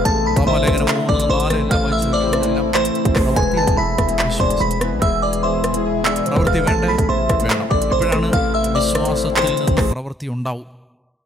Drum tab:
HH |x--x--xx---x-xx-|x--x--xx---xxxo-|x--x--xx---x-xx-|x--x--xx---xx-x-|
CP |--------x-------|----------x---x-|--------x-------|----------x-----|
SD |------r-------r-|------r-------r-|------r-------r-|------r-------r-|
BD |o--o--o---o-----|o------------oo-|o--o--o---o-----|o------------oo-|

HH |x--x--xx---x-xx-|x--x--xx---xxxo-|
CP |--------x-------|----------x---x-|
SD |------r-------r-|------r-------r-|
BD |o--o--o---o-----|o------------oo-|